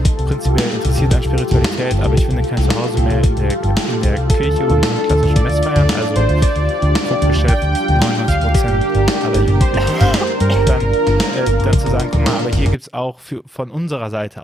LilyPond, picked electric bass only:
\new Staff \with { instrumentName = "Picked electric bass" } { \clef bass \time 4/4 \key d \phrygian \tempo 4 = 113 r16 c,16 r16 c,16 r8 c,16 c,16 r16 c,16 r16 c,16 r8 g,,16 c,16 | r16 c,16 r16 c,16 r8 c,16 c,16 r16 c,16 r16 g,,16 r8 c,16 c,16 | r16 d,16 r16 d,16 r8 d,16 d,16 r16 d,16 r16 d,16 r8 a,,16 d,16 | r16 d,16 r16 d,16 r8 d,16 d,16 r16 d,16 r16 d,16 r8 d,16 d,16 |
r16 g,,16 r16 g,,16 r8 g,,16 g,,16 r16 g,,16 r16 g,,16 r8 g,16 g,,16 | r16 g,,16 r16 g,,16 r8 g,,16 g,,16 r16 g,,16 r16 d,16 r8 g,,16 g,,16 | }